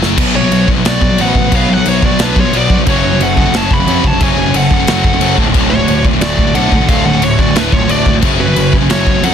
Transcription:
Already playing: F#1 F#2 C#3 F#3
0.03 snare
0.17 B1 B2 F#3 B3 F#4 B4, kick, crash
0.34 B2 F#3 F#4 C#5
0.42 B2 F#3
0.51 B1 B2 F#3, crash
0.68 B1 B2 F#3, kick
0.76 B2 F#3
0.85 B1 B2 F#3 B3 F#4 D5, snare, crash
1.02 B2 F#3, kick
1.09 B2 F#3
1.18 A1 B2 F#3 B3 F#5, crash
1.22 B4
1.35 A1 B2 F#3, kick
1.44 B2 F#3
1.52 B1 B2 F#3 B3, kick, crash
1.56 B4 F5
1.68 B1 B2 F#3
1.72 A4 F#5
1.77 B2 F#3
1.85 B1 B2 F#3 F#4 C#5, crash
2.02 B1 B2 F#3 F#4 D5, kick
2.11 B2 F#3
2.19 B1 B2 F#3 B3 D4, snare, crash
2.24 B4
2.36 B1 B2 F#3, kick
2.40 F4 C#5
2.45 B2 F#3
2.53 B1 B2 F#3 B3, crash
2.57 F#4 D5
2.70 B1 B2 F#3, kick
2.79 B2 F#3
2.87 F#1 F#2 C#3 F#3 C#4 F#4 C#5 G#5, kick, crash
3.04 F#2 C#3
3.13 F#2 C#3
3.19 F#1 F#2 C#3, crash
3.23 A4 F#5
3.37 F#1 F#2 C#3, kick
3.46 F#2 C#3
3.53 F#1 F#2 C#3 F#3 A5, snare, crash
3.58 C#5
3.71 F#2 C#3 F#5 B5, kick
3.80 F#2 C#3
3.87 F2 F#2 C#3 F#3, crash
4.04 F1 F#2 C#3 C#5 A5, kick
4.13 F#2 C#3
4.20 F#1 F#2 C#3 F#3 C#5 G#5, kick, crash
4.37 F#1 F#2 C#3
4.46 F#2 C#3
4.53 F#1 F#2 C#3 A4 F#5, crash
4.71 F#1 F#2 C#3, kick
4.80 F#2 C#3
4.87 F#1 F#2 C#3 F#3, snare, crash
5.04 F#1 F#2 C#3, kick
5.13 F#2 C#3
5.20 F#1 F#2 C#3 F#3, crash
5.37 D1 D2 A2 D3 A3 D4, kick
5.46 D2 A2
5.54 D1 D2 A2 D3, kick, crash
5.70 D2 A2 F#4 C#5
5.79 D2 A2
5.88 D1 D2 A2, crash
6.05 D1 D2 A2, kick
6.13 D2 A2
6.21 D1 D2 A2 D3 F#4 D5, snare, crash
6.38 D2 A2, kick
6.47 D2 A2
6.54 B1 D2 A2 D3 A4 F#5, crash
6.72 B1 D2 A2 D3, kick
6.81 D2 A2
6.89 D1 D2 A2 D3 A4 F5, kick, crash
7.05 D1 D2 A2 A4 F#5
7.13 D2 A2
7.22 D1 D2 A2 F#4 C#5, crash
7.38 D1 D2 A2 F#4 D5, kick
7.46 D2 A2
7.55 D1 D2 A2 D3 D4 B4, snare, crash
7.71 D1 D2 A2 F4 C#5, kick
7.79 D2 A2
7.88 D1 D2 A2 D3 F#4 D5, crash
8.06 D1 D2 A2, kick
8.13 D2 A2
8.21 F#1 F#2 C#3 F#3 C#4 G#5, kick, crash
8.38 F#2 C#3 F#4 B4
8.47 F#2 C#3
8.56 F#1 F#2 C#3, crash
8.72 F#1 F#2 C#3, kick
8.81 F#2 C#3
8.89 F#1 F#2 C#3 F#3 F#4 C#5, snare, crash
9.07 F#2 C#3, kick
9.14 F#2 C#3
9.23 F2 F#2 C#3 F#3 A4 F#5, crash

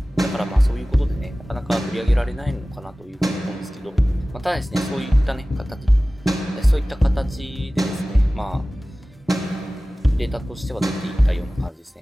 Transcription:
0.18 snare
0.56 kick
0.94 kick, floor tom
1.51 floor tom
1.70 snare
2.08 kick, floor tom
2.46 floor tom
3.21 snare
3.98 kick, floor tom
4.55 floor tom
4.75 snare
5.12 kick, floor tom
5.50 floor tom
5.88 kick
6.26 snare
6.64 kick
7.01 kick, floor tom
7.58 floor tom
7.77 snare
8.15 kick, floor tom
8.53 floor tom
9.28 snare
10.05 kick, floor tom
10.62 floor tom
10.81 snare
11.19 kick, floor tom
11.57 floor tom

